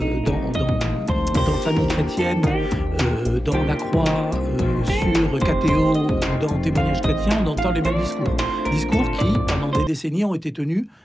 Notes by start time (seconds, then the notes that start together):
Already playing: F3 A3 C4 D4 F4
0.00 A#1 D#4, closed hi-hat
0.23 F1 C3 D#3 A3 C4 D#4, kick, closed hi-hat
0.29 A3 D#4 G4
0.43 C2
0.54 A1 D#5, kick, closed hi-hat
0.68 G1, kick
0.80 A1 F5, snare, closed hi-hat
1.08 D2 C5 A5, kick, closed hi-hat
1.32 D#2 D#3 F3 A#3 D4, kick, closed hi-hat, crash
1.36 A#3 D4 F4 G4 A#4 C5 D5
1.62 A#4, closed hi-hat
1.77 D#2 A4 C5, kick
1.88 F3 A#3 D4, snare, closed hi-hat
1.93 G4
2.17 F2 A4 A#4 D5, closed hi-hat
2.41 D#3 F3 A#3 A#4 D5, kick, closed hi-hat
2.47 D4 G4
2.71 D#2, kick, closed hi-hat
2.87 C5 D#5
2.99 snare, closed hi-hat
3.23 A#1 F4, closed hi-hat
3.49 C2 C3 D#3 A#3 D4 D#4 C5 D#5, closed hi-hat
3.53 A#3 C4 F4 G4
3.79 closed hi-hat
3.93 C2 A4 C5, kick
4.05 D#3 A#3 C4 F4 G4 C5, snare, closed hi-hat
4.32 C2 C5 D#5, closed hi-hat
4.59 A#1 D#3 A#3 C4 C5 D#5, kick, closed hi-hat
4.63 F4
4.87 G1 A4, kick, closed hi-hat
5.02 D5 F5, kick
5.15 snare, closed hi-hat
5.38 F1 A3 C4 D#4 F4 C5, kick, closed hi-hat
5.42 F2 C3 D#3 A3 G4
5.68 C5 D#5, kick, closed hi-hat
5.94 D#5, closed hi-hat
6.09 F1 A4 C5, kick
6.21 D#3 A3 C4 F4 A4, snare, closed hi-hat
6.49 F1 C5 D#5, closed hi-hat
6.73 F2 D#3 A3 D#5, kick, closed hi-hat
6.77 C4 C5 F5
6.81 F4
7.03 A1 D#5, kick, closed hi-hat
7.18 D5 F5
7.31 snare, closed hi-hat
7.56 A1 A3 C4 D#4 F4 F5, closed hi-hat
7.81 A#1 A#2 F3 A3 C4 D4 D5
7.85 A3 D4 F4 A#4 D5, closed hi-hat
8.12 closed hi-hat
8.26 A#1 A4 C5, kick
8.38 F3 A3 D4 A4 C5, snare, closed hi-hat
8.42 F4
8.65 A#1 A#4 D5, closed hi-hat
8.91 A#2 F3 A3 A4 A#4 D5, kick, closed hi-hat
8.96 D4 F4
9.18 A2 A3 C4 D4 F4 D5, kick, closed hi-hat
9.35 D5 F5, kick
9.47 F2, snare, closed hi-hat
9.73 D2 C5, kick, closed hi-hat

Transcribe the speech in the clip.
dans, dans, dans, Famille chrétienne, dans La Croix, sur Ou dans Témoignages chrétiens, on entend les mêmes discours. Discours qui, pendant des décennies, ont été tenus